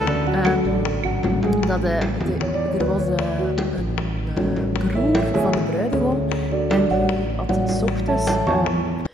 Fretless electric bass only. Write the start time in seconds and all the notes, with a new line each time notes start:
Already playing: D2
0.65 A1
1.04 G#1
1.24 A1
2.21 E2
2.80 D2
3.78 A1
4.36 A1
5.34 A2
5.92 D2
6.90 A1
7.49 A1
8.46 E2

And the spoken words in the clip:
um, dat de, de, er was uh, een broer van de bruidegom en die had s ochtends um,